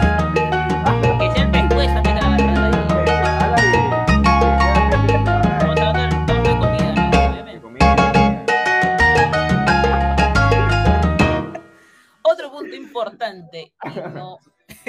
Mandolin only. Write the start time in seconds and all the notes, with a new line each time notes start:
Already playing: F5 G#5
3.08 D#5 F#5
3.25 F5 G#5
3.58 F#5 A#5
4.09 A#5 D#6
4.26 G#5 C#6
4.60 A#5 C#6
7.14 F5 G#5 C#6
7.81 F5 G#5 C#6
7.98 F5 G#5 C#6
8.15 F5 G#5 C#6
8.48 D#5 F#5
8.66 D#5 F#5
9.00 F#5 A#5
9.18 D#5 G#5
9.33 D#5 F#5
9.68 F5 G#5
10.19 F5 G#5
10.36 C#5 F5
10.71 F5 G#5
11.21 D#5